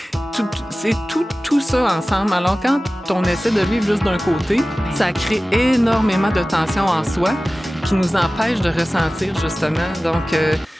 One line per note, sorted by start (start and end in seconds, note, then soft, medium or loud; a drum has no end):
0.13 0.52 E3 medium
0.13 kick medium
0.13 closed hi-hat medium
0.33 0.92 G#3 medium
0.33 closed hi-hat soft
0.52 0.72 E3 medium
0.52 finger snap medium
0.52 kick medium
0.52 closed hi-hat medium
0.72 0.91 E3 medium
0.72 closed hi-hat soft
0.91 1.29 E3 medium
0.91 kick medium
0.91 closed hi-hat medium
1.11 1.50 A3 medium
1.11 closed hi-hat medium
1.29 1.49 E3 medium
1.29 finger snap medium
1.29 kick medium
1.29 closed hi-hat medium
1.49 1.68 E3 medium
1.49 closed hi-hat soft
1.68 2.06 E3 medium
1.68 kick medium
1.68 closed hi-hat medium
1.88 2.25 A3 medium
1.88 closed hi-hat soft
2.07 2.44 E3 medium
2.07 finger snap medium
2.07 kick medium
2.07 closed hi-hat medium
2.26 2.46 A3 medium
2.26 closed hi-hat soft
2.45 2.83 F#3 medium
2.45 kick medium
2.45 closed hi-hat medium
2.66 3.04 E4 medium
2.66 closed hi-hat soft
2.85 3.03 F#3 medium
2.85 finger snap medium
2.85 kick medium
2.85 closed hi-hat medium
3.03 3.21 E3 medium
3.03 closed hi-hat soft
3.23 3.38 A1 medium
3.23 3.41 E3 medium
3.23 3.41 A3 medium
3.23 3.42 C#4 medium
3.23 kick medium
3.23 crash medium
3.43 3.57 A1 medium
3.43 3.60 E3 medium
3.43 3.60 A3 medium
3.43 closed hi-hat medium
3.62 3.76 F#2 medium
3.62 3.80 E3 medium
3.62 3.80 A3 medium
3.62 3.80 C#4 medium
3.62 kick loud
3.62 snare loud
3.81 3.96 E2 medium
3.81 3.98 E3 medium
3.81 3.99 A3 medium
3.81 closed hi-hat medium
4.01 4.14 F#1 medium
4.01 4.17 E3 medium
4.01 4.18 A3 medium
4.01 4.18 C#4 medium
4.01 kick medium
4.19 4.34 F#1 medium
4.19 4.37 E3 medium
4.19 4.37 A3 medium
4.19 4.38 C#4 medium
4.19 closed hi-hat medium
4.38 4.53 F#1 medium
4.38 4.56 E3 medium
4.38 4.56 A3 medium
4.38 kick medium
4.38 snare loud
4.58 4.72 D2 medium
4.58 4.76 E3 medium
4.58 4.76 A3 medium
4.58 4.76 D4 medium
4.58 closed hi-hat medium
4.69 snare soft
4.77 4.91 D2 medium
4.77 4.95 E3 medium
4.77 4.96 A3 medium
4.77 4.96 D4 medium
4.77 kick medium
4.96 5.09 D2 medium
4.96 5.14 E3 medium
4.96 5.14 A3 medium
4.96 closed hi-hat medium
5.15 5.29 B2 medium
5.15 5.32 E3 medium
5.15 5.33 A3 medium
5.15 5.34 D4 medium
5.15 kick loud
5.15 snare loud
5.33 5.49 F#2 medium
5.33 5.51 E3 medium
5.33 5.52 A3 medium
5.33 closed hi-hat medium
5.53 5.67 E1 medium
5.53 5.71 F#3 medium
5.53 5.72 B3 medium
5.53 5.72 E4 medium
5.53 kick loud
5.73 5.88 E1 medium
5.73 5.90 F#3 medium
5.73 5.91 B3 medium
5.73 closed hi-hat medium
5.91 6.06 C#2 medium
5.91 6.10 F#3 medium
5.91 6.10 B3 medium
5.91 6.10 E4 medium
5.91 kick loud
5.91 snare loud
6.11 6.26 D#2 medium
6.11 6.28 F#3 medium
6.11 6.29 C#4 medium
6.11 6.29 D#4 medium
6.11 closed hi-hat medium
6.29 6.44 D#2 medium
6.29 6.48 F#3 medium
6.29 6.48 C#4 medium
6.29 6.48 D#4 medium
6.29 kick loud
6.49 6.65 D#2 medium
6.49 6.66 F#3 medium
6.49 6.67 C#4 medium
6.49 closed hi-hat medium
6.68 6.82 C#3 medium
6.68 6.86 F#3 medium
6.68 6.86 C#4 medium
6.68 6.87 D#4 medium
6.68 kick loud
6.68 snare loud
6.87 7.03 A2 medium
6.87 7.05 F#3 medium
6.87 7.05 C#4 medium
6.87 closed hi-hat medium
7.06 7.20 D#2 medium
7.06 7.24 F#3 medium
7.06 7.24 C#4 medium
7.06 kick medium
7.25 7.40 D#2 medium
7.25 7.44 F#3 medium
7.25 7.44 C#4 medium
7.25 7.45 D#4 medium
7.25 closed hi-hat medium
7.45 7.59 D#2 medium
7.45 7.63 F#3 medium
7.45 7.63 C#4 medium
7.45 kick medium
7.45 snare medium
7.64 7.78 D#2 medium
7.64 7.81 F#3 medium
7.64 7.82 C#4 medium
7.64 closed hi-hat medium
7.74 snare soft
7.83 7.97 E1 medium
7.83 8.01 F#3 medium
7.83 8.01 B3 medium
7.83 8.02 E4 medium
7.83 kick medium
8.02 8.16 E1 medium
8.02 8.20 F#3 medium
8.02 8.20 B3 medium
8.02 closed hi-hat medium
8.22 8.35 C#2 medium
8.22 8.40 F#3 medium
8.22 8.40 B3 medium
8.22 8.40 E4 medium
8.22 kick loud
8.22 snare loud
8.41 8.55 B1 medium
8.41 8.59 F#3 medium
8.41 8.59 B3 medium
8.41 closed hi-hat medium
8.60 8.74 E1 medium
8.60 8.76 F#3 medium
8.60 8.77 B3 medium
8.60 kick loud
8.77 8.92 E1 medium
8.77 8.95 F#3 medium
8.77 8.96 B3 medium
8.77 closed hi-hat medium
8.97 9.12 E1 medium
8.97 9.16 F#3 medium
8.97 9.16 B3 medium
8.97 9.16 E4 medium
8.97 kick loud
8.97 snare loud
9.17 9.32 E1 medium
9.17 9.35 F#3 medium
9.17 9.35 B3 medium
9.17 closed hi-hat medium
9.36 9.51 A1 medium
9.36 9.54 E3 medium
9.36 9.55 A3 medium
9.36 9.55 C#4 medium
9.36 kick loud
9.56 9.69 A1 medium
9.56 9.73 E3 medium
9.56 9.73 A3 medium
9.56 closed hi-hat medium
9.75 9.89 F#2 medium
9.75 9.93 E3 medium
9.75 9.94 A3 medium
9.75 9.94 C#4 medium
9.75 kick loud
9.75 snare loud
9.94 10.08 E2 medium
9.94 10.12 E3 medium
9.94 10.12 A3 medium
9.94 closed hi-hat medium
10.13 10.27 F#1 medium
10.13 10.31 E3 medium
10.13 10.32 A3 medium
10.13 10.32 C#4 medium
10.13 kick medium
10.32 10.46 F#1 medium
10.32 10.51 E3 medium
10.32 10.51 A3 medium
10.32 10.51 C#4 medium
10.32 closed hi-hat medium
10.52 10.65 D#2 medium
10.52 10.65 E3 medium
10.52 10.65 A3 medium
10.52 kick loud
10.52 snare loud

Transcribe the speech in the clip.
Tout- c'est tout, tout ça ensemble. Alors quand on essaie de vivre juste d'un côté, Ben. ça crée énormément de tension en soi qui nous empêche de ressentir justement. Donc, euh,